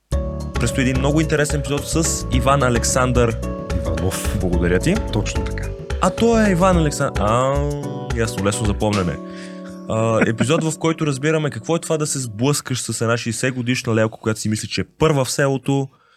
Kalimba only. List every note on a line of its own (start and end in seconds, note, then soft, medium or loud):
0.13 0.23 C#5 medium
0.40 0.55 E5 medium
0.56 0.64 D5 medium
0.68 0.78 C#5 medium
0.96 1.05 B4 medium
1.23 1.33 A4 medium
1.51 1.60 C#5 medium
1.66 1.74 D5 medium
1.78 1.88 B4 medium
2.06 2.16 A4 medium
2.34 2.43 C#5 medium
2.61 2.71 E5 medium
2.76 2.84 D5 medium
2.88 2.98 C#5 medium
3.16 3.26 B4 medium
3.43 3.53 A4 medium
3.71 3.86 C#5 medium
3.86 3.94 D5 medium
3.99 4.08 B4 medium
4.26 4.36 A4 medium
4.53 4.63 C#5 medium
4.81 4.91 E5 medium
4.96 5.04 C#5 medium
5.09 5.18 B4 medium
5.36 5.46 A4 medium
5.64 5.73 G4 medium
5.91 6.01 B4 medium
6.06 6.14 C#5 medium
6.19 6.28 B4 medium
6.46 6.56 A4 medium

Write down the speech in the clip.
Престои един много интересен епизод с Иван Александър. Иванов. Благодаря ти. Точно така. А той е Иван Александър. А, ясно, лесно запомнене. А, епизод, в който разбираме какво е това да се сблъскаш с една 60 годишна лелка, която си мисли, че е първа в селото,